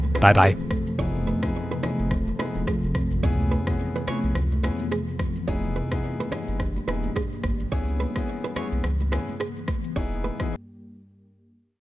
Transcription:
Already playing: sub bass C#2, ambient pad C#3 E3 B3
0.02 high conga, shaker
0.15 grand piano B3 C#4 E4 G#4, nylon-string guitar B4, cross-stick, high conga, shaker
0.30 high conga, shaker
0.43 nylon-string guitar G#4, cross-stick, shaker
0.59 shaker
0.71 kick, cross-stick, high conga, shaker
0.87 shaker
0.99 sub bass E1, ambient pad B2 G#3, grand piano B3 D#4 E4 G#4, nylon-string guitar C#5, kick, low conga, shaker
1.15 shaker
1.27 nylon-string guitar B4, high conga, shaker
1.43 grand piano B3 D#4 E4 G#4, kick, cross-stick, shaker
1.55 shaker
1.71 nylon-string guitar B4, shaker
1.83 grand piano B3 D#4 E4 G#4, nylon-string guitar C#5, cross-stick, high conga, low conga, shaker
1.99 sub bass F#1, shaker
2.11 sub bass E1, kick, cross-stick, low conga, shaker
2.27 high conga, shaker
2.39 grand piano B3 D#4 E4 G#4, nylon-string guitar B4, cross-stick, high conga, shaker
2.55 sub bass D#1, high conga, shaker
2.67 nylon-string guitar G#4, kick, cross-stick, shaker
2.83 sub bass E1, high conga, shaker
2.95 kick, cross-stick, high conga, shaker
3.11 sub bass G#1, shaker
3.23 sub bass C#2, ambient pad C#3 E3 B3, grand piano B3 C#4 E4 G#4, nylon-string guitar C#5, kick, low conga, shaker
3.39 shaker
3.51 nylon-string guitar B4, high conga, shaker
3.67 grand piano B3 C#4 E4 G#4, kick, cross-stick, shaker
3.79 shaker
3.95 nylon-string guitar B4, shaker
4.07 grand piano B3 C#4 E4 G#4, nylon-string guitar C#5, cross-stick, high conga, low conga, shaker
4.23 sub bass B1, shaker
4.35 sub bass C#2, cross-stick, low conga, shaker
4.51 high conga, shaker
4.63 grand piano B3 C#4 E4 G#4, nylon-string guitar B4, cross-stick, high conga, shaker
4.79 high conga, shaker
4.92 nylon-string guitar G#4, cross-stick, shaker
5.08 shaker
5.19 kick, cross-stick, high conga, shaker
5.35 shaker
5.47 sub bass E1, ambient pad B2 G#3, grand piano B3 D#4 E4 G#4, nylon-string guitar C#5, kick, low conga, shaker
5.64 shaker
5.76 nylon-string guitar B4, high conga, shaker
5.91 grand piano B3 D#4 E4 G#4, kick, cross-stick, shaker
6.03 shaker
6.20 nylon-string guitar B4, shaker
6.31 grand piano B3 D#4 E4 G#4, nylon-string guitar C#5, cross-stick, high conga, low conga, shaker
6.48 sub bass F#1, shaker
6.60 kick, cross-stick, low conga, shaker
6.76 high conga, shaker
6.87 sub bass E1, grand piano B3 D#4 E4 G#4, nylon-string guitar B4, cross-stick, high conga, shaker
7.03 high conga, shaker
7.16 nylon-string guitar G#4, kick, cross-stick, shaker
7.32 shaker
7.44 sub bass G#1, kick, cross-stick, high conga, shaker
7.60 shaker
7.71 sub bass C#2, ambient pad C#3 E3 B3, grand piano B3 C#4 E4 G#4, nylon-string guitar C#5, kick, low conga, shaker
7.88 shaker
8.00 nylon-string guitar B4, high conga, shaker
8.16 grand piano B3 C#4 E4 G#4, kick, cross-stick, shaker
8.28 shaker
8.44 nylon-string guitar B4, shaker
8.56 grand piano B3 C#4 E4 G#4, nylon-string guitar C#5, cross-stick, high conga, low conga, shaker
8.72 sub bass B1, shaker
8.84 sub bass C#2, cross-stick, low conga, shaker
9.00 high conga, shaker
9.12 grand piano B3 C#4 E4 G#4, nylon-string guitar B4, cross-stick, high conga, shaker
9.28 high conga, shaker
9.40 nylon-string guitar G#4, cross-stick, shaker
9.56 shaker
9.68 kick, cross-stick, high conga, shaker
9.84 shaker
9.96 sub bass E1, ambient pad B2 G#3, grand piano B3 D#4 E4 G#4, nylon-string guitar C#5, kick, low conga, shaker
10.12 shaker
10.24 nylon-string guitar B4, high conga, shaker
10.40 grand piano B3 D#4 E4 G#4, kick, cross-stick, shaker
10.52 shaker

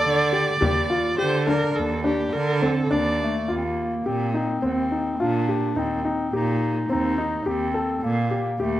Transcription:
Already playing: grand piano A4, clarinet D5, viola D5
0.05 cello D3
0.33 grand piano G4, frame drum
0.61 cello D#2, grand piano G4, frame drum
0.90 grand piano F4
1.18 cello D3, grand piano G4, viola C5
1.47 grand piano D4, viola A#4, frame drum
1.75 cello D#2, viola A4, frame drum
2.04 grand piano D4, viola G4
2.33 cello D3, viola A#4, frame drum
2.62 grand piano C4, viola A4, frame drum
2.90 cello D#2, grand piano D4, viola D5
3.23 clarinet A3
3.48 cello D#2, clarinet A#3, grand piano F4
3.57 clarinet C4
3.65 clarinet A#3
4.05 cello A#2, clarinet C4, grand piano G4
4.34 clarinet C4, grand piano D#4
4.62 cello D#2, grand piano C4, clarinet C4
4.92 grand piano D#4
5.19 cello A#2, clarinet D4, grand piano F4
5.49 grand piano G4
5.76 cello D#2, clarinet C4, grand piano D#4
6.05 grand piano D#4
6.33 cello A#2, clarinet D#4, grand piano G4
6.89 cello D#2, grand piano C4, clarinet D#4
7.18 grand piano D#4
7.46 cello D#2, clarinet C4, grand piano G4
7.74 grand piano A4
8.02 cello A#2, clarinet A#3
8.31 grand piano G4
8.59 cello D#2, clarinet A3, grand piano G4

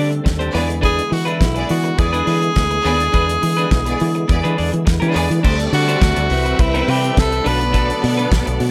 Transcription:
Already playing: fingered electric bass D3, tonewheel organ D3 G3 A3 C4 A4, clean electric guitar D4 G4 D5, tenor saxophone D4
0.11 muted clean electric guitar stroke, closed hi-hat
0.24 fingered electric bass D#2, muted clean electric guitar stroke, kick, snare, closed hi-hat
0.39 clean electric guitar D4 G4 C5, closed hi-hat
0.53 fingered electric bass E2, tonewheel organ E3 G#3 B3 E4, string section B3 G#4 D5, clean electric guitar D4 G#4 B4, open hi-hat
0.68 muted clean electric guitar stroke, closed hi-hat
0.81 clean electric guitar D4 G#4 B4, tenor saxophone G#4, kick, closed hi-hat
0.97 muted clean electric guitar stroke, closed hi-hat
1.10 fingered electric bass E3, tenor saxophone F#4, muted clean electric guitar stroke, open hi-hat
1.25 clean electric guitar D4 G#4 B4, tenor saxophone E4, closed hi-hat
1.40 fingered electric bass B1, muted clean electric guitar stroke, kick, snare, closed hi-hat
1.55 string section B3 G#4 D5, muted clean electric guitar stroke, closed hi-hat
1.69 fingered electric bass E3, tenor saxophone F#4, open hi-hat
1.84 muted clean electric guitar stroke, closed hi-hat
1.98 fingered electric bass E2, string section B3 G#4 D5, tenor saxophone G#4, muted clean electric guitar stroke, kick, closed hi-hat
2.13 clean electric guitar D4 G#4 B4, closed hi-hat
2.26 fingered electric bass E3, clean electric guitar D4 G#4 B4, open hi-hat
2.42 muted clean electric guitar stroke, closed hi-hat
2.56 fingered electric bass D2, kick, snare, closed hi-hat
2.71 muted clean electric guitar stroke, closed hi-hat
2.84 fingered electric bass D#2, string section B3 G#4 D5, clean electric guitar D4 G#4 B4, open hi-hat
2.99 muted clean electric guitar stroke, closed hi-hat
3.12 fingered electric bass E2, clean electric guitar D4 G#4 B4, kick, closed hi-hat
3.28 muted clean electric guitar stroke, closed hi-hat
3.42 fingered electric bass E3, muted clean electric guitar stroke, open hi-hat
3.57 clean electric guitar D4 G#4 B4, closed hi-hat
3.71 fingered electric bass B1, muted clean electric guitar stroke, kick, snare, closed hi-hat
3.86 string section B3 G#4 D5, muted clean electric guitar stroke, closed hi-hat
4.00 fingered electric bass E3, open hi-hat
4.15 muted clean electric guitar stroke, closed hi-hat
4.28 fingered electric bass E2, string section B3 G#4 D5, muted clean electric guitar stroke, kick, closed hi-hat
4.44 fingered electric bass E3, clean electric guitar D4 G#4 B4, closed hi-hat
4.56 fingered electric bass E2, clean electric guitar D4 G#4 D5, open hi-hat
4.72 fingered electric bass E3, muted clean electric guitar stroke, closed hi-hat
4.85 fingered electric bass E2, muted clean electric guitar stroke, kick, snare, closed hi-hat
5.00 fingered electric bass E3, clean electric guitar D4 G#4 B4, closed hi-hat
5.14 fingered electric bass E2, string section B3 G#4 D5, clean electric guitar D4 G#4 B4, open hi-hat
5.30 fingered electric bass E3, muted clean electric guitar stroke, closed hi-hat
5.43 fingered electric bass D2, tonewheel organ D3 G3 A3 C4 A4, string section G3 A3 D5, clean electric guitar D4 G4 C5, kick, crash
5.59 muted clean electric guitar stroke, closed hi-hat
5.73 fingered electric bass D3, tenor saxophone F#4, muted clean electric guitar stroke, open hi-hat
5.88 clean electric guitar D4 G4 C5, closed hi-hat
6.02 fingered electric bass D2, muted clean electric guitar stroke, kick, snare, closed hi-hat
6.16 fingered electric bass D2, muted clean electric guitar stroke, closed hi-hat
6.30 fingered electric bass C2, tonewheel organ E3 G3 B4, string section C4 B4 E5, open hi-hat
6.45 muted clean electric guitar stroke, closed hi-hat
6.59 fingered electric bass C2, tenor saxophone E4, muted clean electric guitar stroke, kick, closed hi-hat
6.74 clean electric guitar C4 E4 B4, closed hi-hat
6.87 fingered electric bass C3, clean electric guitar C4 E4 B4, tenor saxophone G4, open hi-hat
7.03 muted clean electric guitar stroke, closed hi-hat
7.17 fingered electric bass C2, tenor saxophone A4, kick, snare, closed hi-hat
7.31 muted clean electric guitar stroke, closed hi-hat
7.44 fingered electric bass B1, tonewheel organ D3 F#3 A3 B3 F#4, string section B3 A4 D5, clean electric guitar D4 A4 B4, tenor saxophone B4, open hi-hat
7.60 muted clean electric guitar stroke, closed hi-hat
7.73 clean electric guitar D4 A4 B4, kick, closed hi-hat
7.88 muted clean electric guitar stroke, closed hi-hat
8.02 fingered electric bass B2, muted clean electric guitar stroke, open hi-hat
8.17 clean electric guitar D4 A4 B4, closed hi-hat
8.31 fingered electric bass B1, muted clean electric guitar stroke, kick, snare, closed hi-hat
8.46 fingered electric bass B1, muted clean electric guitar stroke, closed hi-hat
8.60 fingered electric bass B2, open hi-hat

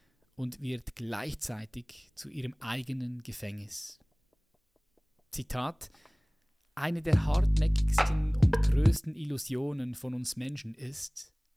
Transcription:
0.22 closed hi-hat
0.44 closed hi-hat
0.55 closed hi-hat
0.66 closed hi-hat
0.87 closed hi-hat
1.09 closed hi-hat
1.31 closed hi-hat
1.52 closed hi-hat
1.73 closed hi-hat
1.95 closed hi-hat
2.16 closed hi-hat
2.38 closed hi-hat
2.45 closed hi-hat
2.53 closed hi-hat
2.60 closed hi-hat
2.81 closed hi-hat
3.03 closed hi-hat
3.25 closed hi-hat
3.68 closed hi-hat
3.89 closed hi-hat
4.00 closed hi-hat
4.11 closed hi-hat
4.33 closed hi-hat
4.54 closed hi-hat
4.76 closed hi-hat
4.97 closed hi-hat
5.19 closed hi-hat
5.40 closed hi-hat
5.62 closed hi-hat
5.84 closed hi-hat
5.94 closed hi-hat
6.05 closed hi-hat
7.13 808-style bass G#1, kick, closed hi-hat
7.34 closed hi-hat
7.57 closed hi-hat
7.78 closed hi-hat
7.99 clap, closed hi-hat
8.43 808-style bass G#1, kick, closed hi-hat
8.53 cross-stick
8.64 closed hi-hat
8.86 808-style bass G#1, kick, closed hi-hat

